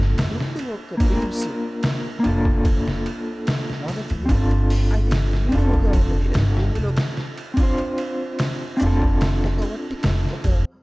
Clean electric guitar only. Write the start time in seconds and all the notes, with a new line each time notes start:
Already playing: A#3 D4 F4 A4
0.97 A#3 D4
1.03 F4 A#4
2.20 A#3 D4
2.26 F4 A4
4.25 C4 D4
4.31 F4
5.49 C4 D4
5.54 F4 A4
7.54 C4 D4
7.60 F4 C5
8.77 C4 D4
8.83 F4 A4